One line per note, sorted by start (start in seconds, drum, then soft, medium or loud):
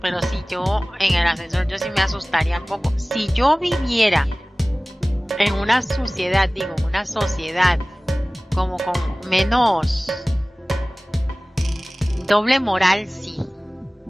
0.22 kick loud
0.22 cross-stick loud
0.22 closed hi-hat medium
0.22 cowbell medium
0.50 closed hi-hat soft
0.66 kick medium
0.66 closed hi-hat medium
1.10 kick loud
1.10 closed hi-hat medium
1.37 closed hi-hat medium
1.53 kick medium
1.53 closed hi-hat medium
1.80 closed hi-hat medium
1.80 cowbell medium
1.97 kick loud
1.97 cross-stick loud
1.97 closed hi-hat loud
2.24 closed hi-hat soft
2.41 kick medium
2.41 closed hi-hat medium
2.67 closed hi-hat soft
2.84 kick loud
2.84 closed hi-hat medium
3.11 cowbell medium
3.28 kick medium
3.28 closed hi-hat medium
3.72 kick loud
3.72 cross-stick loud
3.72 closed hi-hat medium
3.72 cowbell medium
3.99 closed hi-hat soft
4.16 kick medium
4.16 closed hi-hat medium
4.59 kick loud
4.59 closed hi-hat medium
4.86 closed hi-hat medium
5.03 kick medium
5.03 closed hi-hat medium
5.29 closed hi-hat medium
5.29 cowbell medium
5.46 kick loud
5.46 cross-stick loud
5.46 closed hi-hat loud
5.73 closed hi-hat soft
5.90 kick medium
5.90 closed hi-hat medium
5.90 cowbell medium
6.17 closed hi-hat soft
6.34 kick loud
6.34 closed hi-hat medium
6.60 cowbell medium
6.78 kick medium
6.78 closed hi-hat medium
7.21 kick loud
7.21 cross-stick loud
7.21 closed hi-hat medium
7.21 cowbell medium
7.48 closed hi-hat soft
7.65 kick medium
7.65 closed hi-hat medium
8.08 kick loud
8.08 closed hi-hat medium
8.08 cowbell medium
8.35 closed hi-hat medium
8.52 kick medium
8.52 closed hi-hat medium
8.78 closed hi-hat medium
8.78 cowbell medium
8.94 kick loud
8.94 cross-stick loud
8.94 closed hi-hat loud
9.23 closed hi-hat soft
9.39 kick medium
9.39 closed hi-hat medium
9.39 cowbell medium
9.66 closed hi-hat soft
9.83 kick loud
9.83 closed hi-hat medium
10.09 cowbell medium
10.27 kick medium
10.27 closed hi-hat medium
10.70 kick loud
10.70 cross-stick loud
10.70 closed hi-hat medium
10.70 cowbell medium
10.97 closed hi-hat soft
11.14 kick medium
11.14 closed hi-hat medium
11.57 kick loud
11.57 closed hi-hat medium
11.57 vibraslap medium
11.85 closed hi-hat medium
12.01 kick medium
12.01 closed hi-hat medium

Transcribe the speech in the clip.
pero si yo en el ascensor yo sí me asustaría un poco. Si yo viviera en una sociedad, digo, una sociedad como con menos doble moral, sí.